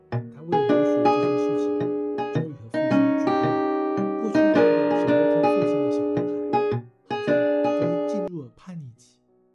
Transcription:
0.12 0.65 A#2 medium
0.52 1.04 G#4 medium
0.69 1.21 F3 medium
0.69 2.32 D4 soft
1.05 2.17 G#4 medium
1.23 1.75 F3 medium
1.80 2.31 F3 medium
2.18 2.34 G#4 medium
2.35 2.86 D#3 medium
2.74 4.33 D#4 medium
2.90 3.41 G3 medium
2.90 4.53 C#4 medium
3.27 4.55 G4 medium
3.43 3.95 D#3 medium
3.97 4.50 G3 medium
4.35 4.52 D#4 medium
4.54 5.05 A#2 medium
4.54 5.07 F3 medium
4.54 5.08 D4 medium
4.54 4.90 G#4 medium
4.54 5.43 A#4 medium
4.90 5.42 G#4 medium
5.07 5.60 F3 medium
5.07 6.71 D4 medium
5.43 6.52 G#4 medium
5.62 6.14 F3 medium
6.17 6.69 F3 medium
6.53 6.71 G#4 medium
6.71 7.24 A#2 medium
7.10 7.63 G#4 medium
7.27 7.79 F3 medium
7.27 8.28 D4 medium
7.64 8.28 G#4 medium
7.82 8.28 F3 medium

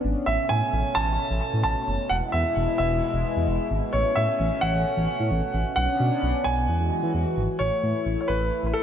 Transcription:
0.00 0.26 B3 medium
0.00 0.26 C#4 medium
0.00 0.26 D4 medium
0.05 0.15 G#1 loud
0.26 0.38 A1 loud
0.26 5.73 B2 medium
0.26 2.09 A3 medium
0.26 2.09 C#4 medium
0.26 0.51 E5 loud
0.49 0.61 A2 medium
0.49 0.97 G#5 loud
0.73 0.84 A1 loud
0.95 1.07 A1 loud
0.95 1.60 A5 loud
1.08 1.18 A1 loud
1.31 1.41 A1 loud
1.53 1.64 A2 loud
1.63 1.75 A1 loud
1.63 2.07 A5 loud
1.88 1.98 F#1 medium
2.09 2.21 E1 loud
2.09 3.92 G#3 medium
2.09 3.92 E4 medium
2.09 2.15 F#5 loud
2.32 2.44 E2 loud
2.32 2.75 E5 medium
2.57 2.67 E1 loud
2.78 2.90 E1 loud
2.78 3.66 E5 medium
2.91 3.01 E1 loud
3.14 3.24 E1 loud
3.37 3.47 E2 loud
3.48 3.59 E1 loud
3.71 3.82 G#1 loud
3.93 4.04 A1 loud
3.93 5.75 A3 medium
3.93 5.75 C#4 medium
3.93 4.17 C#5 medium
4.16 4.27 A2 loud
4.16 4.63 E5 medium
4.40 4.50 A1 loud
4.61 4.73 A1 loud
4.61 5.72 F#5 loud
4.74 4.85 A1 loud
4.97 5.08 A1 loud
5.20 5.30 A2 loud
5.31 5.42 A1 loud
5.54 5.65 A1 loud
5.76 5.88 B1 loud
5.76 6.68 B3 medium
5.76 6.68 C#4 medium
5.76 6.68 D4 medium
5.76 6.47 F#5 loud
6.00 6.11 B2 loud
6.23 6.33 B1 loud
6.44 6.56 B1 loud
6.44 7.10 G#5 loud
6.57 6.68 B1 loud
6.69 6.79 E2 loud
6.69 7.59 E3 medium
6.69 7.59 G#3 medium
6.69 7.59 F#4 medium
6.80 6.91 E2 loud
7.03 7.14 E3 loud
7.15 7.25 E2 loud
7.37 7.48 G#1 loud
7.59 7.71 A1 loud
7.59 8.83 E3 medium
7.59 8.83 A3 medium
7.59 8.83 E4 medium
7.59 8.17 C#5 loud
7.83 7.94 A2 medium
8.06 8.17 A1 loud
8.21 8.28 C#5 medium
8.28 8.40 A1 loud
8.28 8.65 B4 medium
8.40 8.51 A1 medium
8.63 8.74 A1 medium
8.63 8.74 B4 medium
8.74 8.83 A4 loud

